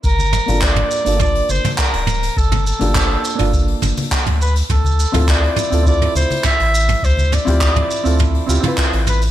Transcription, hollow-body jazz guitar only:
X:1
M:4/4
L:1/16
Q:1/4=103
K:Gm
V:1 name="Hollow-body jazz guitar"
z3 [B,DFA]4 [B,DFA] [B,DFa]8- | [B,DFa]3 [B,DFG]4 [B,DFA]6- [B,DFA] z2 | z3 [C=EFA]4 [CEFA] [CEFA]8- | [C=EFA]3 [CEFG]4 [CEFA]3 [CEFG] [CEF=B]4- [CEFB] |]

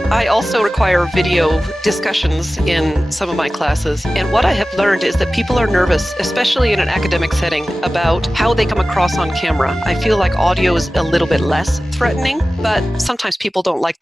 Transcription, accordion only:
X:1
M:4/4
L:1/8
Q:1/4=165
K:Dm
V:1 name="Accordion"
^c2 =c2 d g f d- | d3 z4 z | z6 g ^c- | ^c2 c2 c g g d- |
d3 z f g c' d' | d'2 z6 | f g2 f2 f2 ^c- | ^c2 e d c3 z |
z8 |]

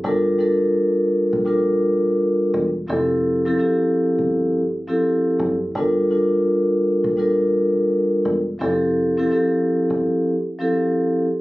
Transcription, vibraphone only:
X:1
M:4/4
L:1/16
Q:"Swing 16ths" 1/4=84
K:Gdor
V:1 name="Vibraphone"
[G,DFAB]2 [G,DFAB]6 [G,DFAB]6 z2 | [F,CEGA]3 [F,CEGA] [F,CEGA]6 z [F,CEGA]4 z | [G,DFAB]2 [G,DFAB]6 [G,DFAB]6 z2 | [F,CEGA]3 [F,CEGA] [F,CEGA]6 z [F,CEGA]4 z |]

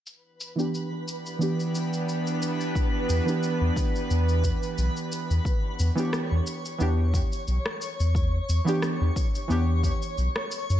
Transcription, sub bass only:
X:1
M:4/4
L:1/16
Q:"Swing 16ths" 1/4=89
K:Edor
V:1 name="Sub bass" clef=bass
z16 | z2 E,, z2 E,, z2 E,,2 z2 B,,, z2 E,, | z2 E,, z2 E,, z2 E,,2 z2 B,,, z2 E,,- | E,, z E,, z2 E,, z2 E,,2 z2 B,,, z2 F,, |]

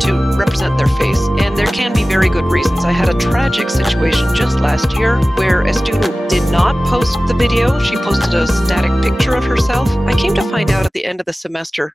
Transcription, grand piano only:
X:1
M:4/4
L:1/16
Q:"Swing 16ths" 1/4=110
K:Gdor
V:1 name="Grand piano"
[G,B,CEB]6 z2 [G,B,DFB]2 [G,B,DFB]2 z2 [G,B,DFB]2 | [F,A,CE_A=A]6 [G,B,DFB]4 [G,B,DFc]2 z2 [G,B,DFB]2 | [G,B,CEB]6 z2 [G,B,DFB]2 [G,B,DFBg]2 z d [G,B,DFAc]2 | [F,A,CEA]6 [G,B,DFB]4 [G,B,DFB]2 z2 [G,B,DFG]2 |
[G,B,CEB]6 z2 [G,B,DFB]2 [G,B,DFB]2 z2 [G,B,DFB]2 |]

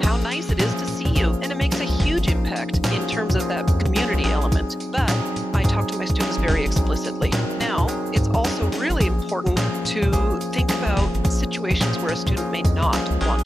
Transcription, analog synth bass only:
X:1
M:4/4
L:1/16
Q:"Swing 16ths" 1/4=107
K:Bbm
V:1 name="Analog synth bass" clef=bass
B,,,2 z B,,, B,, z B,, B,, B,,,2 z3 D,, G,,, A,,, | B,,,2 z B,,, B,, z B,, B,, z2 F,,2 D,, D,, B,,,2- | B,,,2 z A,, B,, z B,, B,, A,,2 z3 A,,, G,,, A,,, | B,,,2 z B,,, B,, z B,, B,, z2 A,,2 F,, F,, z A,,, |
B,,,2 z B,,, B,, z B,, B,, B,,,2 z3 D,, G,,, A,,, | B,,,2 z B,,, B,, z B,, B,, z2 F,,2 D,, D,, B,,,2 |]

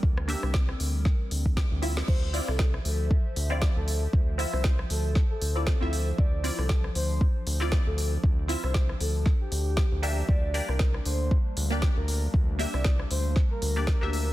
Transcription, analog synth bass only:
X:1
M:4/4
L:1/16
Q:"Swing 16ths" 1/4=117
K:Dm
V:1 name="Analog synth bass" clef=bass
D,,2 z C,,2 z D,,2 z2 D,,2 z D,,2 z | D,,2 z C,,2 z D,,2 z2 D,,2 z D,,2 z | D,,2 z C,,2 z D,,2 z2 D,,2 z D,,2 z | D,,2 z C,,2 z D,,2 z2 D,,2 z D,,2 z |
D,,2 z C,,2 z D,,2 z2 D,,2 z D,,2 z | D,,2 z C,,2 z D,,2 z2 D,,2 z D,,2 z | D,,2 z C,,2 z D,,2 z2 D,,2 z D,,2 z |]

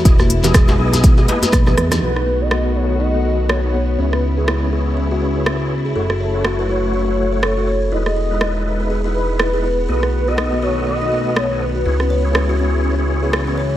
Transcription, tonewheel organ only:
X:1
M:4/4
L:1/16
Q:"Swing 16ths" 1/4=122
K:Bmix
V:1 name="Tonewheel organ"
[B,EGd] z2 [B,EGd]3 [B,EGd]3 [B,EGd] [B,EGd] [B,EGd] z [B,EGd] z2 | [B,FAd] z2 [B,FAd]3 [B,FAd]3 [B,FAd]4 [B,FAd] z2 | [B,EGc] z2 [B,EGc]3 [B,EGc]3 [B,EGc]4 [B,EGc] z2 | [A,EFc] z2 [A,EFc]3 [A,EFc]3 [A,EFc]4 [A,EFc] z2 |
[G,DEB] z2 [G,DEB]3 [G,DEB]3 [G,DEB]4 [G,DEB] z2 | [B,FAd] z2 [B,FAd]3 [B,FAd]3 [B,FAd]4 [B,FAd] z2 | [B,EGc] z2 [B,EGc]3 [B,EGc]3 [B,EGc]4 [B,EGc] z2 |]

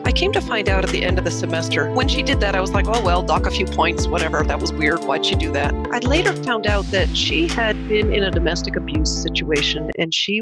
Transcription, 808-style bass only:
X:1
M:4/4
L:1/16
Q:1/4=145
K:Am
V:1 name="808-style bass" clef=bass
A,,,2 A,, A,,, z2 A,,,4 A,,6- | A,,3 A,,,3 A,,,4 A,,,3 A,,,2 B,,, | D,,6 D,,3 C,, D,,4- D,, z | z3 F,,3 D,,2 z2 D,4 z2 |
A,,,2 A,, A,,,2 A,, A,,,6- A,,, A,,,3 | A,,,4 B,,, A,,, A,,,8- A,,,2 |]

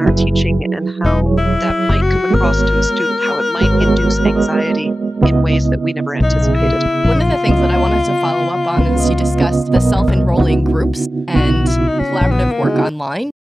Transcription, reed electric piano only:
X:1
M:4/4
L:1/16
Q:"Swing 16ths" 1/4=93
K:C#dor
V:1 name="Reed electric piano"
[F,EGB]6 z [F,EGc]6- [F,EGc] [G,B,FA^Bc]2- | [G,B,FA^Bc]4- [G,=B,FA^Bc] z [G,FA=Bc] [G,B,FAc]3 [G,B,FAcd]4- [G,B,FAcd] z | [C,B,Ed]6 z [C,B,Ge]6- [C,B,Ge] [C,B,E^Ed]2- | [C,B,E^Ed]4- [C,B,=E^Ed] z [C,B,EB] [C,B,Ed]3 [C,B,Ed]2 [B,,B,Ad]4 |
[C,B,DEF]4- [C,B,DEF] z [C,B,DEF]6- [C,B,DEF] z [C,B,DEF]2 |]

